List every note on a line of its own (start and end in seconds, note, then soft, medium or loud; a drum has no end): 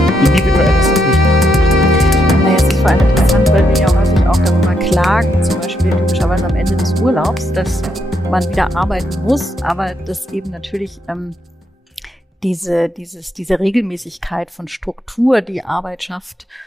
0.00 3.87 G3 medium
0.00 3.87 D#4 medium
0.00 0.10 F4 loud
0.00 3.87 A#4 medium
0.00 3.87 D#5 medium
0.07 0.79 G3 medium
0.07 0.79 A#3 medium
0.07 0.80 D#4 medium
0.07 3.29 G4 loud
0.07 low conga medium
0.11 0.81 A#4 medium
0.25 0.63 C#2 loud
0.25 0.66 C5 medium
0.25 closed hi-hat soft
0.25 shaker medium
0.37 finger snap medium
0.37 kick loud
0.37 closed hi-hat medium
0.37 shaker medium
0.55 low conga medium
0.55 shaker soft
0.66 0.81 D#2 loud
0.66 0.95 G4 medium
0.66 kick loud
0.83 0.90 G3 medium
0.83 0.91 A#3 medium
0.83 0.91 C#4 medium
0.83 0.91 D#4 medium
0.83 0.91 A#4 loud
0.83 closed hi-hat soft
0.83 shaker medium
0.96 1.24 G4 medium
0.96 closed hi-hat medium
0.96 low conga medium
0.96 shaker medium
1.12 1.51 D#2 medium
1.12 shaker soft
1.23 2.09 G3 medium
1.23 2.09 A#3 medium
1.23 2.10 D#4 medium
1.23 1.41 C5 medium
1.27 2.11 A#4 medium
1.42 closed hi-hat soft
1.42 low conga medium
1.42 shaker medium
1.54 1.95 D#2 loud
1.54 1.70 F4 medium
1.54 kick loud
1.54 closed hi-hat medium
1.54 shaker medium
1.71 1.83 C4 medium
1.71 closed hi-hat soft
1.71 shaker soft
1.83 low conga medium
2.00 2.38 D#2 loud
2.00 2.28 C4 medium
2.00 kick medium
2.00 closed hi-hat soft
2.00 shaker medium
2.12 2.38 G3 medium
2.12 2.39 A#3 medium
2.12 2.39 C#4 medium
2.12 2.39 D#4 medium
2.12 2.39 A#4 medium
2.12 closed hi-hat medium
2.12 shaker medium
2.29 2.41 C4 medium
2.29 closed hi-hat soft
2.29 low conga medium
2.29 frame drum medium
2.29 shaker soft
2.40 3.55 G3 medium
2.40 3.55 A#3 medium
2.40 3.56 D#4 medium
2.44 3.57 A#4 medium
2.59 2.96 C#2 loud
2.59 2.99 C5 medium
2.59 closed hi-hat soft
2.59 shaker medium
2.70 finger snap medium
2.70 closed hi-hat medium
2.70 low conga medium
2.70 shaker medium
2.88 closed hi-hat soft
2.88 shaker soft
3.00 3.41 A#1 medium
3.00 3.10 C5 medium
3.00 kick loud
3.00 frame drum medium
3.17 kick loud
3.17 closed hi-hat soft
3.17 low conga medium
3.17 frame drum medium
3.17 shaker medium
3.29 3.45 C5 medium
3.29 closed hi-hat medium
3.29 shaker medium
3.46 3.84 D#2 loud
3.46 3.53 D#5 medium
3.46 closed hi-hat soft
3.46 shaker soft
3.57 3.73 G3 medium
3.57 3.73 A#3 medium
3.57 3.74 C4 medium
3.57 3.73 C#4 medium
3.57 3.74 D#4 medium
3.57 3.74 C#5 loud
3.57 kick medium
3.57 low conga medium
3.75 closed hi-hat soft
3.75 shaker medium
3.87 4.29 F2 medium
3.87 4.03 F4 medium
3.87 13.21 G4 medium
3.87 kick loud
3.87 shaker medium
4.05 4.16 C4 medium
4.05 shaker soft
4.16 kick loud
4.16 low conga medium
4.33 4.71 F2 medium
4.33 4.61 C4 medium
4.33 shaker medium
4.45 4.71 G#3 medium
4.45 4.72 C4 medium
4.45 4.72 D#4 medium
4.45 4.72 F4 medium
4.45 4.72 C5 medium
4.45 shaker medium
4.63 4.74 C4 medium
4.63 low conga medium
4.63 shaker soft
4.73 5.45 G#3 medium
4.73 5.46 C4 medium
4.73 5.46 D#4 medium
4.73 5.46 F4 medium
4.77 5.47 C5 medium
4.92 5.30 D#2 loud
4.92 5.32 C5 medium
4.92 shaker medium
5.04 finger snap medium
5.04 low conga medium
5.04 shaker medium
5.21 shaker soft
5.33 5.47 F2 medium
5.33 5.61 G#4 medium
5.49 5.56 G#3 medium
5.49 5.57 C4 medium
5.49 5.57 D#4 medium
5.49 5.57 F4 medium
5.49 5.57 C5 loud
5.49 low conga medium
5.49 shaker medium
5.63 5.90 G4 medium
5.63 shaker medium
5.79 6.17 F2 medium
5.79 shaker soft
5.89 6.75 G#3 medium
5.89 6.75 C4 medium
5.89 6.76 D#4 medium
5.89 6.76 F4 medium
5.89 6.08 C5 medium
5.89 low conga medium
5.93 6.77 C5 medium
6.09 shaker medium
6.20 6.62 F2 medium
6.20 6.37 F4 medium
6.20 kick loud
6.20 shaker medium
6.37 6.49 C4 medium
6.37 low conga medium
6.37 shaker soft
6.49 kick loud
6.67 7.04 F2 medium
6.67 6.94 C4 medium
6.67 shaker medium
6.78 7.04 G#3 medium
6.78 7.04 C4 medium
6.78 7.05 D#4 medium
6.78 7.05 F4 medium
6.78 7.05 C5 medium
6.78 low conga medium
6.78 shaker medium
6.96 7.07 C4 medium
6.96 shaker soft
7.06 8.21 G#3 medium
7.06 8.21 C4 medium
7.06 8.22 D#4 medium
7.06 8.22 F4 medium
7.06 8.23 C5 medium
7.25 7.63 D#2 loud
7.25 7.65 C5 medium
7.25 low conga medium
7.25 shaker medium
7.37 finger snap medium
7.37 shaker medium
7.54 shaker soft
7.66 7.80 F2 medium
7.66 7.94 G#4 medium
7.66 kick loud
7.66 low conga medium
7.83 frame drum medium
7.83 shaker medium
7.96 8.23 G4 medium
7.96 shaker medium
8.12 8.50 F2 medium
8.12 low conga medium
8.12 shaker soft
8.24 8.39 G#3 medium
8.24 8.39 C4 medium
8.24 8.40 D#4 medium
8.24 8.40 F4 medium
8.24 8.41 C5 medium
8.24 8.40 F5 medium
8.42 shaker medium
8.53 8.95 D#2 medium
8.53 8.70 F4 medium
8.53 kick loud
8.53 low conga medium
8.53 shaker medium
8.71 8.82 C4 medium
8.71 shaker soft
8.82 kick loud
8.99 9.37 D#2 medium
8.99 9.27 C4 medium
8.99 low conga medium
8.99 shaker medium
9.12 shaker medium
9.29 9.40 C4 medium
9.29 shaker soft
9.40 low conga medium
9.58 9.95 C#2 loud
9.58 9.98 C5 medium
9.58 shaker medium
9.70 finger snap medium
9.70 shaker medium
9.87 low conga medium
9.87 shaker soft
9.99 10.13 D#2 medium
9.99 10.27 G4 medium
10.16 shaker medium
10.28 10.56 G4 medium
10.28 low conga medium
10.28 shaker medium
10.45 10.83 D#2 medium
10.45 shaker soft
10.57 10.73 C5 medium
10.74 low conga medium
10.74 shaker medium
10.86 11.28 D#2 medium
10.86 11.02 F4 medium
10.86 kick medium
10.86 shaker medium
11.03 11.15 C4 medium
11.03 shaker soft
11.15 kick loud
11.15 low conga medium
11.32 11.70 D#2 medium
11.32 11.60 C4 medium
11.32 shaker medium
11.45 shaker medium
11.61 11.73 C4 medium
11.61 low conga medium
11.61 shaker soft
11.91 12.28 C#2 medium
11.91 12.31 C5 medium
11.91 shaker medium
12.03 finger snap medium
12.03 low conga medium
12.03 shaker soft
12.20 shaker soft
12.32 12.46 D#2 medium
12.32 12.48 C4 medium
12.32 kick loud
12.49 low conga medium
12.49 frame drum medium
12.49 shaker medium
12.61 12.77 C4 medium
12.61 shaker soft
12.78 13.16 D#2 medium
12.78 shaker soft
12.90 13.06 G4 medium
12.90 kick medium
12.90 low conga medium
13.07 shaker medium